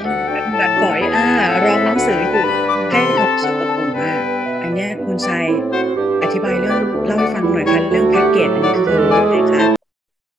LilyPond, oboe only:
\new Staff \with { instrumentName = "Oboe" } { \time 2/4 \key g \major \tempo 4 = 124 a'2 | gis'4 a'4 | b'2 | a'2 |
b'4. r8 | r8 d''16 r8. c''16 r16 | r8 d''16 r8. d''16 r16 | r8 d''16 r8. cis''16 r16 |
r8 d''16 r8. d''16 r16 | r8 d''16 r8. c''16 r16 | }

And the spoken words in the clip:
กระดาษฝอยอ่ารองหนังสืออยู่ให้ความรู้สึกอบอุ่นมากอันนี้คุณทรายอธิบายเรื่องเล่าให้ฟังหน่อยค่ะ เรื่องแพ็กเกจอันนี้คือยังไงคะ